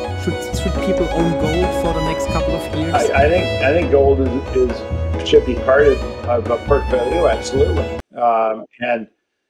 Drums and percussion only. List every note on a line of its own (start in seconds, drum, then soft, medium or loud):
0.53 davul low medium
0.75 davul high medium
0.98 davul high medium
1.20 davul high medium
1.33 davul high soft
1.43 davul low medium
1.64 davul high medium
1.85 davul high medium
2.06 davul high medium
2.18 davul high soft
2.29 davul low medium
2.73 davul high medium
2.95 davul high medium
3.07 davul high soft
3.18 davul low medium
3.29 davul high soft
3.38 davul high medium
3.60 davul high medium
3.72 davul high soft
3.82 davul high medium
4.04 davul low medium
4.17 davul high soft
4.26 davul high medium
4.39 davul high soft
4.48 davul high medium
4.70 davul high medium
4.81 davul high soft
4.91 davul low medium
5.03 davul high soft
5.14 davul high medium
5.25 davul high soft
5.36 davul high medium
5.57 davul high medium
5.69 davul high soft
5.79 davul low medium
5.91 davul high soft
6.02 davul high medium
6.13 davul high soft
6.24 davul high medium
6.46 davul high medium
6.58 davul high soft
6.68 davul low medium
6.81 davul high soft
6.91 davul high medium
7.02 davul high soft
7.12 davul high medium
7.24 davul high soft
7.33 davul high medium
7.46 davul high soft
7.56 davul low medium
7.67 davul high soft
7.77 davul high medium
7.88 davul high soft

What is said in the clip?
Should should people own gold for the next couple of years? I, I think I think gold is is should be part of, of a portfolio, absolutely. Um, and